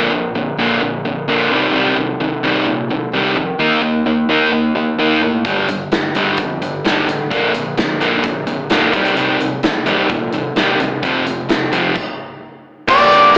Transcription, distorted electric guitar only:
0.00 0.10 A#2 medium
0.00 0.10 D3 medium
0.00 0.11 A#3 medium
0.12 0.33 A#2 medium
0.12 0.33 D3 medium
0.35 0.56 A#2 medium
0.35 0.56 D3 medium
0.59 0.80 A#2 medium
0.59 0.80 D3 medium
0.59 0.81 A#3 medium
0.82 1.02 A#2 medium
0.82 1.03 D3 medium
1.05 1.26 A#2 medium
1.05 1.26 D3 medium
1.28 1.50 A#2 medium
1.28 1.50 D3 medium
1.28 1.50 A#3 medium
1.51 1.73 C3 medium
1.51 1.73 D#3 medium
1.51 1.73 G3 medium
1.74 1.96 C3 medium
1.74 1.96 D#3 medium
1.74 1.97 G3 medium
1.98 2.18 C3 medium
1.98 2.18 D#3 medium
2.20 2.41 C3 medium
2.20 2.41 D#3 medium
2.43 2.65 C3 medium
2.43 2.65 D#3 medium
2.43 2.66 G3 medium
2.67 2.88 C3 medium
2.67 2.88 D#3 medium
2.90 3.11 C3 medium
2.90 3.11 D#3 medium
3.14 3.35 C3 medium
3.14 3.35 D#3 medium
3.14 3.36 G3 medium
3.37 3.57 C3 medium
3.37 3.58 D#3 medium
3.59 3.81 D#3 medium
3.59 3.81 A#3 medium
3.59 3.82 D#4 medium
3.83 4.04 D#3 medium
3.83 4.04 A#3 medium
4.06 4.27 D#3 medium
4.06 4.27 A#3 medium
4.29 4.51 D#3 medium
4.29 4.51 A#3 medium
4.29 4.51 D#4 medium
4.52 4.73 D#3 medium
4.52 4.73 A#3 medium
4.75 4.96 D#3 medium
4.75 4.96 A#3 medium
4.99 5.21 D#3 medium
4.99 5.21 A#3 medium
4.99 5.21 D#4 medium
5.22 5.43 D#3 medium
5.22 5.43 A#3 medium
5.45 5.67 G2 medium
5.45 5.67 D3 medium
5.45 5.67 G3 medium
5.68 5.89 G2 medium
5.68 5.89 D3 medium
5.92 6.13 G2 medium
5.92 6.13 D3 medium
6.15 6.37 G2 medium
6.15 6.37 D3 medium
6.15 6.38 G3 medium
6.39 6.59 G2 medium
6.39 6.60 D3 medium
6.62 6.82 G2 soft
6.62 6.83 D3 medium
6.85 7.06 G2 medium
6.85 7.07 D3 medium
6.85 7.07 G3 medium
7.07 7.29 G2 medium
7.07 7.29 D3 medium
7.30 7.53 A#2 medium
7.30 7.53 D3 medium
7.30 7.53 A#3 medium
7.54 7.75 A#2 medium
7.54 7.75 D3 medium
7.77 7.98 A#2 medium
7.77 7.99 D3 medium
8.01 8.22 A#2 medium
8.01 8.23 D3 medium
8.01 8.23 A#3 medium
8.24 8.45 A#2 medium
8.24 8.45 D3 medium
8.47 8.68 A#2 medium
8.47 8.68 D3 medium
8.70 8.92 A#2 medium
8.70 8.92 D3 medium
8.70 8.93 A#3 medium
8.93 9.15 C3 medium
8.93 9.15 D#3 medium
8.93 9.16 G3 loud
9.16 9.38 C3 medium
9.16 9.39 D#3 medium
9.16 9.39 G3 medium
9.40 9.61 C3 medium
9.40 9.61 D#3 medium
9.63 9.84 C3 medium
9.63 9.84 D#3 medium
9.86 10.08 C3 medium
9.86 10.08 D#3 medium
9.86 10.09 G3 medium
10.10 10.31 C3 medium
10.10 10.31 D#3 medium
10.34 10.54 C3 medium
10.34 10.55 D#3 medium
10.56 10.78 C3 medium
10.56 10.78 D#3 medium
10.56 10.79 G3 medium
10.80 11.01 C3 medium
10.80 11.01 D#3 medium
11.02 11.25 F2 medium
11.02 11.25 C3 medium
11.02 11.25 F3 medium
11.26 11.47 F2 medium
11.26 11.47 C3 medium
11.49 11.70 F2 medium
11.49 11.70 C3 medium
11.72 11.94 F2 medium
11.72 11.94 C3 medium
11.72 11.95 F3 medium
12.88 13.37 G2 loud
12.88 13.37 D3 loud
12.88 13.37 G3 loud
12.88 13.37 A#3 loud
12.88 13.37 D4 medium
12.88 13.37 G4 loud

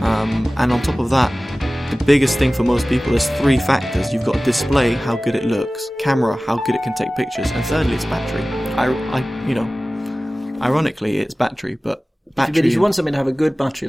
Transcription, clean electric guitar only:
0.00 0.33 C#5 medium
2.28 2.78 C5 medium
2.78 3.02 B4 medium
3.05 3.17 C5 medium
3.18 3.44 D5 loud
3.45 3.57 E5 loud
3.57 3.69 F#5 medium
3.70 3.75 F#5 medium
3.83 3.94 E5 medium
3.94 4.61 D5 medium
4.58 4.88 C#5 medium
4.74 4.86 E5 loud
4.88 5.01 C5 medium
5.01 5.12 A4 medium
5.12 5.24 E5 loud
5.28 5.38 C5 medium
5.39 5.51 A4 medium
5.54 6.28 A4 medium
6.58 6.68 A5 loud
6.71 7.32 F#5 loud
7.35 7.46 E5 medium
7.48 7.72 F5 medium

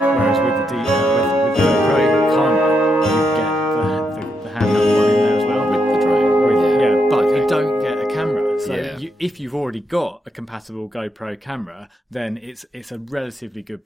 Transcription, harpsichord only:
0.00 1.23 E3 medium
0.00 0.81 G#3 medium
0.00 0.82 C#4 medium
0.00 0.83 G#4 medium
0.84 1.54 G#3 medium
0.84 1.55 C#4 medium
0.84 1.55 G#4 medium
1.54 4.18 D#3 medium
1.54 2.99 A#3 medium
1.54 2.99 D#4 medium
1.54 3.00 G#4 medium
3.02 4.55 A#3 medium
3.02 4.56 D#4 medium
3.02 4.56 G4 medium
4.61 9.23 G#2 medium
4.67 9.27 G#3 medium
4.74 9.30 C4 medium
4.82 9.34 D#4 medium
4.88 9.37 G#4 medium
4.96 9.41 D#5 medium

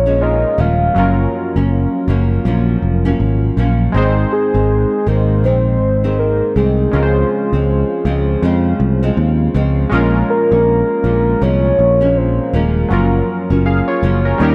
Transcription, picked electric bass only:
0.00 0.44 A#1 medium
0.58 0.88 D#1 medium
0.96 1.26 F#1 loud
1.56 1.86 F#1 medium
2.08 2.38 F#1 medium
2.45 2.75 A#1 medium
2.82 3.12 F1 medium
3.20 3.50 G#1 medium
3.57 3.87 A#1 medium
3.94 4.24 G#1 loud
4.54 4.84 G#1 medium
5.07 5.44 G#1 medium
5.44 5.81 A#1 medium
5.81 6.41 G#1 medium
6.56 6.86 C2 medium
6.93 7.23 C#2 medium
7.53 7.83 C#2 medium
8.05 8.35 C#2 medium
8.42 8.72 F2 medium
8.80 9.10 C2 medium
9.17 9.47 D#2 medium
9.55 9.85 C#2 medium
9.92 10.22 A#1 loud
10.52 10.82 A#1 medium
11.04 11.34 A#1 medium
11.42 11.71 C2 medium
11.79 12.39 A#1 medium
12.54 12.83 D#1 medium
12.91 13.21 F#1 medium
13.50 13.80 F#1 medium
14.03 14.33 F#1 medium
14.40 14.55 D#2 medium

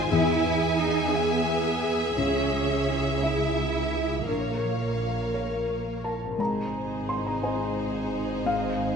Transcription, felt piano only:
0.00 0.14 G#2 medium
0.00 0.14 G#4 soft
0.00 0.14 C5 medium
0.12 2.14 E2 medium
1.15 2.14 G#4 soft
1.15 2.14 E5 soft
2.18 4.24 C#2 soft
3.22 4.24 G#4 soft
3.22 4.24 E5 soft
4.28 6.36 A#1 soft
5.34 6.35 A#4 soft
5.34 6.35 C#5 soft
6.04 6.37 A5 soft
6.38 7.40 G#2 soft
6.38 7.05 A#5 medium
7.09 7.25 C6 medium
7.27 7.42 A#5 medium
7.43 8.42 C4 soft
7.43 8.42 C5 soft
7.43 8.42 D#5 soft
7.43 8.42 G#5 medium
8.46 8.96 G#2 soft
8.46 8.96 F5 medium

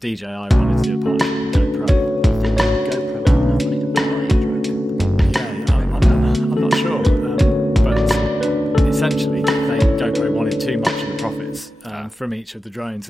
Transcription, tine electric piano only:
0.51 1.50 D3 medium
0.51 1.03 A3 medium
0.51 1.06 C#4 medium
0.51 1.08 F#4 loud
1.06 1.51 C#4 medium
1.06 1.56 A4 medium
1.54 1.71 D4 medium
1.54 1.69 B4 medium
1.89 2.54 F#4 medium
1.89 2.55 C#5 loud
2.57 3.23 F#4 medium
2.57 3.28 C#5 medium
3.25 4.26 D3 medium
3.25 4.26 A3 soft
3.25 3.96 C#4 medium
3.25 3.92 D4 medium
3.25 3.97 B4 medium
3.95 4.28 C#4 medium
3.95 4.31 A4 medium
4.29 5.30 A3 medium
4.29 5.29 F#4 medium
6.02 7.39 D3 medium
6.02 6.54 A3 medium
6.02 8.75 B3 medium
6.02 6.59 F#4 medium
6.56 6.98 C#4 medium
6.56 7.01 A4 medium
6.99 7.05 A#4 medium
7.04 7.38 D4 medium
7.04 7.40 B4 medium
7.38 7.71 D3 soft
7.38 7.71 A3 soft
7.38 7.71 C#4 medium
7.38 7.92 F#4 medium
7.38 7.96 C#5 medium
7.92 8.40 F#4 medium
7.92 8.44 D5 medium
8.41 8.76 D4 medium
8.41 8.74 B4 medium
8.75 9.26 D3 medium
8.75 9.26 A3 soft
8.75 9.43 C#4 medium
8.75 9.41 A4 loud
9.44 9.79 C#4 medium
9.44 9.81 A4 medium
9.79 10.14 E4 medium
9.79 10.12 C#5 medium
10.14 11.16 D4 medium
10.14 11.14 B4 medium

